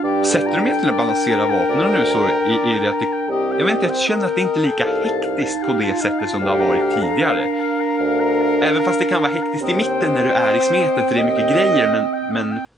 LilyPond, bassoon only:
\new Staff \with { instrumentName = "Bassoon" } { \clef bass \time 4/4 \key bes \major \tempo 4 = 76 g,4 r4 d,4 r4 | c,4 r4 c,4 r4 | d,4 r4 d,4 r4 | ees,4 r4 ees,4 r4 | }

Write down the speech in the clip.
sätter de egentligen att balansera vapnen nu så är, är det att det, jag vet inte, jag känner att det inte är lika hektiskt på det sättet som det har varit tidigare. Även fast det kan vara hektiskt i mitten när du är i smeten för det är mycket grejer, men, men